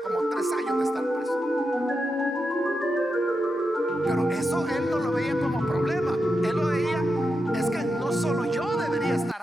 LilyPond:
<<
  \new Staff \with { instrumentName = "Pipe organ" } { \time 6/8 \key g \minor \tempo 4. = 65 << { a'8 g'8 a'8 b'4. | cis''4. d''16 c''16 bes'16 a'16 g'16 a'16 | bes'4. b'4. | a'2. |
bes'2. | } \\ { r16 d'16 f'8 c'8 d'8 e'16 d'16 cis'16 b16 | cis'8 d'16 e'16 f'16 g'16 f'4. | d'8 c'8 d'8 e'4. | fis'4. g'16 f'16 ees'16 d'16 c'16 d'16 |
c'16 bes16 d'8 bes8 d'8 ees'16 d'16 c'16 bes16 | } >> }
  \new Staff \with { instrumentName = "Pipe organ" } { \clef bass \time 6/8 \key g \minor r2. | r2. | r16 <g,, g,>16 <bes,, bes,>8 <f,, f,>8 <g,, g,>8 <a,, a,>16 <g,, g,>16 <fis,, fis,>16 <e,, e,>16 | <fis,, fis,>8 <g,, g,>16 <a,, a,>16 <bes,, bes,>16 <c, c>16 <bes,, bes,>4. |
<d, d>8 <c, c>8 <bes,, bes,>8 <g,, g,>8 <a,, a,>8 <bes,, bes,>8 | }
>>